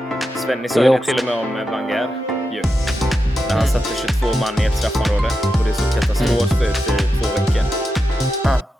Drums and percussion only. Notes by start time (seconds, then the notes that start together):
0.22 clap
1.18 clap
2.64 kick, closed hi-hat, crash
2.77 closed hi-hat
2.88 clap, closed hi-hat, open hi-hat
3.01 closed hi-hat
3.12 kick, snare, clap, closed hi-hat
3.36 closed hi-hat, open hi-hat
3.50 closed hi-hat
3.61 kick, closed hi-hat
3.74 closed hi-hat
3.84 snare, closed hi-hat, open hi-hat
3.98 closed hi-hat
4.09 kick, snare, clap, closed hi-hat
4.22 snare
4.33 closed hi-hat, open hi-hat
4.46 closed hi-hat
4.57 kick, closed hi-hat
4.70 snare
4.81 closed hi-hat, open hi-hat
4.95 closed hi-hat
5.06 kick, snare, clap, closed hi-hat
5.30 closed hi-hat, open hi-hat
5.43 closed hi-hat
5.54 kick, closed hi-hat
5.78 closed hi-hat, open hi-hat
5.92 closed hi-hat
6.02 kick, snare, clap, closed hi-hat
6.27 closed hi-hat, open hi-hat
6.39 closed hi-hat
6.51 kick, closed hi-hat
6.64 closed hi-hat
6.75 clap, closed hi-hat, open hi-hat
6.88 closed hi-hat
6.99 kick, snare, clap, closed hi-hat
7.23 closed hi-hat, open hi-hat
7.37 closed hi-hat
7.47 kick, closed hi-hat
7.61 closed hi-hat
7.72 closed hi-hat, open hi-hat
7.85 closed hi-hat
7.95 kick, snare, clap, closed hi-hat
8.09 snare
8.20 closed hi-hat, open hi-hat
8.33 closed hi-hat
8.44 kick, closed hi-hat
8.58 snare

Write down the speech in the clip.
Svenny sa ju också- till och med om eh, Wenger ju. När Mm. han satte 22 man i ett straffområde och det såg katastrof Mm. ut i två veckor. Ja.